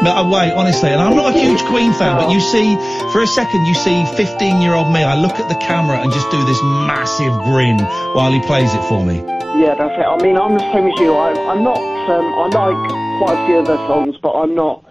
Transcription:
Already playing: D3 C4 F4 A4 A5
0.35 F5
0.73 C3 G5
1.12 A#3
1.49 A#3 F4 G4 A#5
1.87 F4
2.09 A5
2.24 G4 A#5
2.65 A#5
2.99 A#2 C6
3.37 A#3 A#5
3.68 A#5
3.75 A#3 D4 A#4
3.79 A5
4.12 D4
4.36 G5
4.51 A#4
4.57 A5
4.93 G5
5.29 A2
5.34 A5
5.39 A#5
5.50 A5
5.70 C#4
6.06 D6
6.11 C#4 E4 A4
6.19 C#6
6.53 E4
6.81 D6
6.91 D6
6.96 A4
7.02 C#6
7.40 A5
7.78 F3 C6
8.19 C4 A#5
8.59 C4 E4 A4
8.65 A5
9.28 G5
9.40 A4
9.48 A5
9.86 F5
10.20 G2 G5
10.59 A#3
10.93 A#3 C6
10.97 D4 G4
11.02 A#5
11.35 D4
11.60 A5
11.75 G4
11.81 A5 A#5
11.95 A#5
12.19 A#5
12.52 A2
12.57 C#6
12.63 D6
12.73 C#6
12.89 C#4
12.94 A#5
13.27 C#4 E4 A4
13.33 A5
13.65 E4
13.90 G5

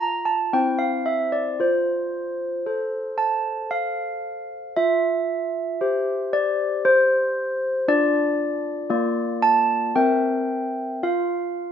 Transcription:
Already playing: F4 F5
0.00 A#5
0.25 A5
0.53 C4 E4 C5 G5
0.79 F5
1.06 E5
1.32 D5
1.60 F4 C5
2.66 A4 C5
3.18 A5
3.71 F5
4.76 F4 E5
5.81 G4 C5
6.33 D5
6.85 C5
7.88 D4 F4 D5
8.90 A#3 F4 D5
9.42 A5
9.96 C4 A#4 E5 G5
11.03 F4 F5

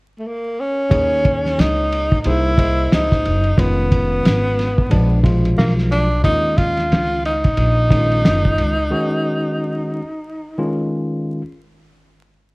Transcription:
0.19 A3
0.27 A#3
0.60 C#4
0.90 D#2 A#3 D#4 G#4 C#5, kick, ride
1.25 kick, ride
1.46 snare
1.58 C#2 D#4, snare, hi-hat pedal, ride
1.92 ride
2.12 kick
2.21 D#4, ride
2.25 C2 A#3 D#4 E4 G#4 C5
2.58 A#3 G#4 C5 D#5, kick, ride
2.92 C#2 D#4, snare, hi-hat pedal, ride
3.12 kick, snare
3.25 F#1, ride
3.44 ride
3.57 F1 D#3 G#3 B3 C#4 F4, kick, ride
3.92 kick, ride
4.25 G#1, snare, hi-hat pedal, ride
4.59 snare, ride
4.78 kick
4.90 A#1 F3 G#3 B3 D4, kick, ride
5.23 B2 F3 G#3 F4, kick, ride
5.45 ride
5.58 B1 A#3, snare, hi-hat pedal, ride
5.78 snare
5.92 D4, ride
6.23 D#2 D#3 G#3 C#4 D#4 F4, kick, ride
6.57 F4, kick, ride
6.77 snare, ride
6.91 C#2, snare, hi-hat pedal, ride
7.25 D#4, ride
7.44 kick, ride
7.57 A#1, ride
7.91 D#3 G#3 C#4 D#4, kick, ride
7.98 F4
8.12 ride
8.25 F#1, snare, hi-hat pedal, ride
8.45 kick
8.58 C#2, ride
8.90 D#3 G#3 C#4 F#4
10.58 D#3 G#3 C#4 F4

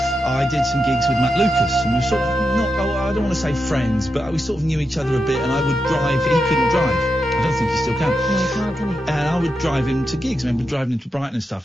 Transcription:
Already playing: C2 F5
0.55 F5
2.12 C5
3.23 C4
4.66 C2
5.00 G4
5.35 A#4
5.84 C5
6.24 A#4
6.74 C5
7.23 A#4
7.96 C5
8.52 G4
8.60 A#4
8.68 G4
8.75 A#4
8.83 G4
8.91 A#4
8.98 G4
9.08 A#4
9.15 G4
9.21 A#4
9.31 G4
9.41 A#4
9.48 G4
9.53 C2 A#4
9.65 G4

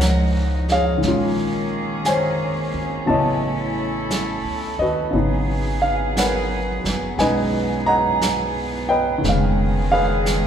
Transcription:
Already playing: C#2 D#3 F3 G#3 C#4 D#4 G#4 A#4 C#5 F5 F#5
0.01 brush sweep, snare, hi-hat pedal
0.69 G#4 C#5 F5, snare
0.98 D#3 G#3
1.02 A#1 D#3 A#3 C#4 G#4, brush sweep, snare
1.08 F4
2.05 C5 C#5 G#5, brush sweep, snare, hi-hat pedal
2.74 G#1
3.06 A1 C#3 F#3 A3 B3 E4 A4 C#5 D#5 A5, brush sweep
4.10 brush sweep, snare, hi-hat pedal
4.44 C#2
4.79 D#2 F#4 B4 D#5
5.11 G#1 C#3 F#3 B3, brush sweep
5.15 D#4 G#4
5.82 F5
6.17 A#4 B4 F#5, brush sweep, snare, hi-hat pedal
6.84 F#1, snare
7.18 B1 G#3 C#4 D#4 G#4 B4 D#5 G#5, brush sweep, snare
7.86 D#5 F#5 A#5
8.21 brush sweep, snare, hi-hat pedal
8.89 B4 D#5 G5
9.18 D#3 G#3
9.23 F1 C#3 D#3 G#3 G#4, brush sweep, snare
9.29 F5
9.92 G#4 B4 F5
10.26 brush sweep, snare, hi-hat pedal

